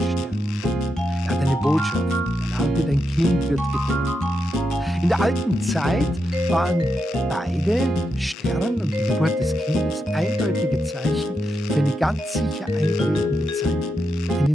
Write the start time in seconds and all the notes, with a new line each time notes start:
Already playing: F2 G#5 C6
0.00 C4 F4 G#4, high conga, short guiro
0.17 short guiro
0.32 G#2, high conga, long guiro
0.63 C2 C4 F4 G#4, high conga, low conga, short guiro
0.81 short guiro
0.97 F2 F5 G#5, high conga, long guiro
1.29 C4 F4 G#4 F5 G#5, high conga, short guiro
1.45 G5 A#5, short guiro
1.61 G#2 G#5 C6, high conga, long guiro
1.78 C#6 F6
1.94 F2 C4 F4 A#4, high conga, short guiro
2.10 C#6 F6, short guiro
2.26 A#1, high conga, long guiro
2.59 C#4 F4 A#4, high conga, short guiro
2.75 low conga, short guiro
2.91 C#2, high conga, long guiro
3.24 C2 C#4 F4 A#4, high conga, low conga, short guiro
3.41 short guiro
3.56 C#2 G#5 C#6, high conga, long guiro
3.73 C6 D#6
3.88 C#4 F4 G#4 C#6 F6, high conga, short guiro
4.05 C6 D#6, short guiro
4.21 F2 G#5 C#6, high conga, long guiro
4.53 G#1 C#4 F4 G#4 F5 A#5, high conga, short guiro
4.70 F5 G#5, short guiro
4.86 F2, high conga, long guiro
5.18 C4 F4 G#4, high conga, short guiro
5.36 short guiro
5.51 G#2, high conga, long guiro
5.68 high conga
5.84 C2 C4 F4 G#4, low conga, short guiro
6.00 low conga, short guiro
6.17 F2, high conga, long guiro
6.33 C5
6.48 C4 F4 G#4 D#5, high conga, short guiro
6.65 C5, short guiro
6.80 C2 A#4, high conga, long guiro
6.97 D#5
7.14 C2 C4 F4 G#4 F5, high conga, short guiro
7.30 short guiro
7.46 F2, high conga, long guiro
7.79 C4 F4 G#4, high conga, short guiro
7.96 low conga, short guiro
8.11 C2, high conga, long guiro
8.44 C2 C4 F4 A#4, high conga, low conga, short guiro
8.61 short guiro
8.77 G#2, high conga, long guiro
8.92 C5
9.09 C4 D#4 G#4 D#5, high conga, short guiro
9.25 C5, short guiro
9.42 D#2 A#4, high conga, long guiro
9.59 D#5
9.74 D#2 C4 D#4 G#4 D#5, high conga, short guiro
9.90 short guiro
10.06 G#2 D#5, high conga, long guiro
10.22 C5
10.39 C4 D#4 A#4, high conga, short guiro
10.55 C5, short guiro
10.72 D#2, high conga, long guiro
11.04 D#2 C4 D#4 G#4, high conga, low conga, short guiro
11.20 short guiro
11.36 G#2, high conga, long guiro
11.69 C4 D#4 G#4, high conga, short guiro
11.86 short guiro
12.02 D#2, high conga, long guiro
12.19 D#5
12.34 D#2 C4 D#4 G#4, high conga, short guiro
12.51 short guiro
12.67 G#2 A#4, high conga, long guiro
12.83 G#4
12.99 C4 D#4 F4 G#4, high conga, short guiro
13.15 G#4, low conga, short guiro
13.32 D#2, high conga, long guiro
13.48 G#4
13.64 D#2 C4 D#4 G#4, high conga, low conga, short guiro
13.82 short guiro
13.97 F2, high conga, long guiro
14.28 C4 F4 G#4, high conga, short guiro